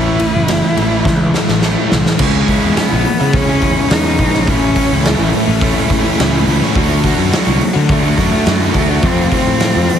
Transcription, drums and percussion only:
0.20 ride
0.48 snare, ride
0.77 ride
1.05 kick, snare
1.34 snare
1.48 snare
1.62 snare
1.92 snare
2.06 snare
2.19 kick, crash
2.48 kick, open hi-hat
2.77 snare, open hi-hat
3.05 open hi-hat
3.33 kick, open hi-hat
3.62 kick, open hi-hat
3.90 snare, open hi-hat
4.19 kick, open hi-hat
4.34 snare
4.47 kick, open hi-hat
4.76 kick, open hi-hat
5.05 snare, open hi-hat
5.33 open hi-hat
5.61 kick, open hi-hat
5.90 kick, snare, open hi-hat
6.19 snare, open hi-hat
6.48 open hi-hat
6.63 snare
6.75 kick, open hi-hat
7.04 kick, open hi-hat
7.33 snare, open hi-hat
7.61 open hi-hat
7.89 kick, open hi-hat
8.18 kick, snare, open hi-hat
8.46 snare, open hi-hat
8.74 kick, open hi-hat
9.03 kick, open hi-hat
9.32 kick, open hi-hat
9.60 snare, open hi-hat
9.89 open hi-hat

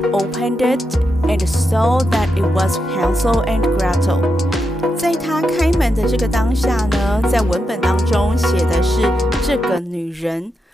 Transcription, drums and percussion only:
0.20 closed hi-hat
0.34 closed hi-hat
0.80 closed hi-hat
0.94 kick, closed hi-hat
1.40 closed hi-hat
1.54 closed hi-hat
2.00 closed hi-hat
2.14 kick, snare, closed hi-hat
2.60 closed hi-hat
2.74 closed hi-hat
3.20 closed hi-hat
3.34 kick, closed hi-hat
3.80 closed hi-hat
3.93 closed hi-hat
4.39 closed hi-hat
4.54 kick, snare, closed hi-hat
5.00 closed hi-hat
5.13 closed hi-hat
5.59 closed hi-hat
5.73 kick, closed hi-hat
6.19 closed hi-hat
6.33 closed hi-hat
6.79 closed hi-hat
6.93 kick, snare, closed hi-hat
7.39 closed hi-hat
7.53 closed hi-hat
7.99 closed hi-hat
8.13 kick, closed hi-hat
8.59 closed hi-hat
8.73 closed hi-hat
9.20 closed hi-hat
9.33 kick, snare, closed hi-hat

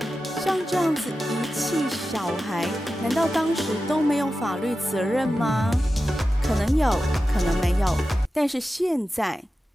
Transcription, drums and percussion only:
0.01 kick, cross-stick, snare, closed hi-hat
0.13 closed hi-hat
0.25 open hi-hat
0.37 cross-stick, closed hi-hat
0.49 kick, snare, closed hi-hat
0.61 cross-stick, closed hi-hat
0.72 open hi-hat
0.84 closed hi-hat
0.96 kick, snare, closed hi-hat
1.08 closed hi-hat
1.20 open hi-hat
1.32 closed hi-hat
1.44 kick, snare, closed hi-hat
1.56 closed hi-hat
1.68 open hi-hat
1.80 closed hi-hat
1.92 kick, snare, closed hi-hat
2.03 closed hi-hat
2.15 snare, open hi-hat
2.27 closed hi-hat
2.39 kick, snare, closed hi-hat
2.51 closed hi-hat
2.63 snare, open hi-hat
2.75 closed hi-hat
2.87 kick, snare, closed hi-hat
2.99 closed hi-hat
3.11 snare, open hi-hat
3.22 closed hi-hat
3.34 kick, snare, closed hi-hat
3.46 closed hi-hat
3.58 snare, open hi-hat
3.70 closed hi-hat
5.25 high tom
5.37 high tom
5.49 mid tom
5.61 mid tom
5.72 kick, closed hi-hat, crash, shaker
5.84 closed hi-hat
5.96 open hi-hat, shaker
6.08 cross-stick, shaker
6.20 kick, clap, closed hi-hat, shaker
6.32 closed hi-hat
6.44 open hi-hat, shaker
6.56 closed hi-hat, shaker
6.68 kick, closed hi-hat, shaker
6.80 closed hi-hat
6.92 open hi-hat, shaker
7.03 cross-stick, closed hi-hat, shaker
7.15 kick, clap, closed hi-hat, shaker
7.27 closed hi-hat
7.39 open hi-hat, shaker
7.51 closed hi-hat, shaker
7.63 kick, closed hi-hat, shaker
7.75 closed hi-hat
7.87 open hi-hat, shaker
7.99 cross-stick, shaker
8.11 kick, clap, closed hi-hat, shaker

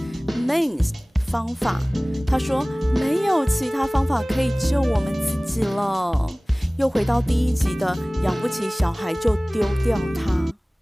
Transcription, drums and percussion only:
0.14 closed hi-hat
0.28 snare
0.48 closed hi-hat
0.62 closed hi-hat
0.80 kick, closed hi-hat
0.94 closed hi-hat
1.15 kick, closed hi-hat
1.28 closed hi-hat
1.48 closed hi-hat
1.62 snare
1.80 closed hi-hat
1.95 closed hi-hat
2.14 closed hi-hat
2.27 kick, closed hi-hat
2.46 closed hi-hat
2.60 closed hi-hat
2.81 closed hi-hat
2.96 snare
3.16 closed hi-hat
3.29 closed hi-hat
3.47 kick, closed hi-hat
3.62 closed hi-hat
3.84 closed hi-hat
3.95 kick, closed hi-hat
4.16 closed hi-hat
4.30 snare
4.49 closed hi-hat
4.64 closed hi-hat
4.83 closed hi-hat
4.95 kick, closed hi-hat
5.14 closed hi-hat
5.28 closed hi-hat
5.48 closed hi-hat
5.62 snare
5.82 closed hi-hat
5.95 closed hi-hat
6.13 kick, closed hi-hat
6.28 closed hi-hat
6.49 kick, snare, closed hi-hat
6.61 closed hi-hat
6.81 closed hi-hat
6.95 snare
7.14 closed hi-hat
7.28 closed hi-hat
7.47 closed hi-hat
7.61 kick, closed hi-hat
7.80 closed hi-hat
7.94 closed hi-hat
8.14 closed hi-hat
8.28 snare
8.48 closed hi-hat
8.61 closed hi-hat
8.80 kick, closed hi-hat
8.94 closed hi-hat
9.14 closed hi-hat
9.27 kick, closed hi-hat
9.48 closed hi-hat
9.61 snare
9.80 closed hi-hat
9.95 closed hi-hat
10.15 closed hi-hat
10.28 kick, closed hi-hat
10.47 closed hi-hat

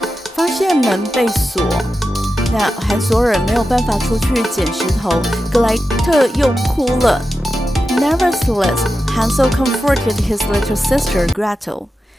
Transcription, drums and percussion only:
0.03 cross-stick, tambourine
0.17 closed hi-hat, tambourine
0.26 cross-stick, open hi-hat
0.38 closed hi-hat, tambourine
0.47 closed hi-hat, tambourine
0.61 tambourine
0.70 open hi-hat
0.83 closed hi-hat, tambourine
0.92 cross-stick, tambourine
1.05 closed hi-hat, tambourine
1.14 open hi-hat
1.27 cross-stick, closed hi-hat, tambourine
1.35 kick, closed hi-hat, tambourine
1.49 tambourine
1.58 open hi-hat
1.70 tambourine
1.80 cross-stick, tambourine
1.94 tambourine
2.02 cross-stick, open hi-hat
2.15 closed hi-hat, tambourine
2.23 closed hi-hat, tambourine
2.37 cross-stick, tambourine
2.46 kick, open hi-hat
2.59 closed hi-hat, tambourine
2.68 cross-stick, tambourine
2.82 kick, closed hi-hat, tambourine
2.90 cross-stick, open hi-hat
3.04 closed hi-hat, tambourine
3.12 kick, closed hi-hat, tambourine
3.26 tambourine
3.34 open hi-hat
3.48 kick, tambourine
3.56 cross-stick, tambourine
3.70 tambourine
3.78 open hi-hat
3.92 closed hi-hat, tambourine
4.00 closed hi-hat, tambourine
4.13 tambourine
4.22 kick, open hi-hat
4.36 closed hi-hat, tambourine
4.44 cross-stick, tambourine
4.58 kick, closed hi-hat, tambourine
4.66 open hi-hat
4.80 cross-stick, closed hi-hat, tambourine
4.88 kick, closed hi-hat, tambourine
5.02 tambourine
5.11 open hi-hat
5.24 tambourine
5.33 cross-stick, tambourine
5.45 tambourine
5.55 cross-stick, open hi-hat
5.68 closed hi-hat, tambourine
5.76 closed hi-hat, tambourine
5.90 cross-stick, tambourine
5.99 kick, open hi-hat
6.12 closed hi-hat, tambourine
6.21 cross-stick, tambourine
6.34 kick, closed hi-hat, tambourine
6.43 cross-stick, open hi-hat
6.57 closed hi-hat, tambourine
6.65 kick, closed hi-hat, tambourine
6.79 tambourine
6.87 open hi-hat
7.00 kick, tambourine
7.09 cross-stick, tambourine
7.22 tambourine
7.31 open hi-hat
7.45 closed hi-hat, tambourine
7.53 closed hi-hat, tambourine
7.67 tambourine
7.75 kick, open hi-hat
7.88 closed hi-hat, tambourine
7.97 cross-stick, tambourine
8.11 kick, closed hi-hat, tambourine
8.20 open hi-hat
8.32 cross-stick, closed hi-hat, tambourine
8.41 kick, closed hi-hat, tambourine
8.55 tambourine
8.64 open hi-hat
8.78 tambourine
8.86 cross-stick, tambourine
8.99 tambourine
9.08 cross-stick, open hi-hat
9.21 closed hi-hat, tambourine
9.30 closed hi-hat, tambourine
9.43 cross-stick, tambourine
9.52 kick, open hi-hat
9.66 closed hi-hat, tambourine
9.74 cross-stick, tambourine
9.87 kick, closed hi-hat, tambourine
9.96 cross-stick, open hi-hat
10.10 closed hi-hat, tambourine
10.18 kick, closed hi-hat, tambourine
10.32 tambourine
10.40 open hi-hat
10.54 kick, tambourine
10.62 cross-stick, tambourine
10.75 tambourine
10.85 open hi-hat
10.98 closed hi-hat, tambourine
11.06 closed hi-hat, tambourine
11.19 tambourine
11.28 kick, open hi-hat

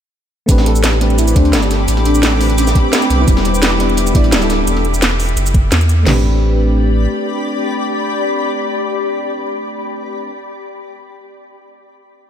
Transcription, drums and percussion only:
0.49 kick, closed hi-hat, shaker
0.58 snare
0.66 closed hi-hat
0.76 shaker
0.84 snare, closed hi-hat, shaker
0.93 snare
1.01 snare, closed hi-hat
1.10 closed hi-hat
1.18 closed hi-hat, shaker
1.28 closed hi-hat, shaker
1.36 kick, closed hi-hat
1.45 closed hi-hat
1.53 snare, closed hi-hat, shaker
1.62 snare, shaker
1.71 snare, closed hi-hat, shaker
1.88 closed hi-hat, shaker
1.97 snare
2.05 closed hi-hat
2.15 closed hi-hat, shaker
2.23 snare, closed hi-hat, shaker
2.32 snare
2.41 closed hi-hat, open hi-hat, shaker
2.50 closed hi-hat
2.58 closed hi-hat, shaker
2.67 snare, closed hi-hat, shaker
2.75 kick, closed hi-hat
2.93 snare, closed hi-hat, shaker
3.02 closed hi-hat, shaker
3.10 closed hi-hat, shaker
3.28 kick, closed hi-hat, shaker
3.37 snare
3.45 closed hi-hat
3.55 shaker
3.62 snare, closed hi-hat, shaker
3.72 snare
3.80 snare, closed hi-hat
3.89 closed hi-hat
3.97 closed hi-hat, shaker
4.07 closed hi-hat, shaker
4.15 kick, closed hi-hat
4.24 closed hi-hat
4.32 snare, closed hi-hat, shaker
4.42 snare, shaker
4.50 snare, closed hi-hat, shaker
4.67 closed hi-hat, shaker
4.77 snare
4.85 closed hi-hat
4.94 closed hi-hat, shaker
5.02 snare, closed hi-hat, shaker
5.11 snare
5.20 open hi-hat, shaker
5.29 closed hi-hat
5.37 closed hi-hat, shaker
5.46 closed hi-hat, shaker
5.54 kick, closed hi-hat
5.72 snare, closed hi-hat, shaker
5.81 closed hi-hat, shaker
5.89 closed hi-hat, shaker
6.07 snare, floor tom, crash

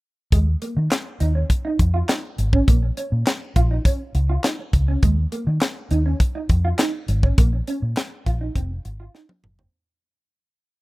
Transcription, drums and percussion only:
0.32 kick, closed hi-hat
0.62 closed hi-hat
0.91 snare, clap, closed hi-hat
1.20 closed hi-hat
1.50 kick, closed hi-hat
1.79 kick, closed hi-hat
2.09 snare, clap, closed hi-hat
2.38 closed hi-hat
2.53 kick
2.68 kick, closed hi-hat
2.97 closed hi-hat
3.27 snare, clap, closed hi-hat
3.56 kick, closed hi-hat
3.85 kick, closed hi-hat
4.15 closed hi-hat
4.44 snare, clap, closed hi-hat
4.73 kick, closed hi-hat
5.03 kick, closed hi-hat
5.32 closed hi-hat
5.61 snare, clap, closed hi-hat
5.91 closed hi-hat
6.20 kick, closed hi-hat
6.49 kick, closed hi-hat
6.79 snare, clap, closed hi-hat
7.08 closed hi-hat
7.23 kick
7.38 kick, closed hi-hat
7.67 closed hi-hat
7.97 snare, clap, closed hi-hat
8.26 kick, closed hi-hat
8.55 kick, closed hi-hat
8.85 closed hi-hat
9.15 snare
9.29 high tom
9.44 mid tom
9.59 floor tom

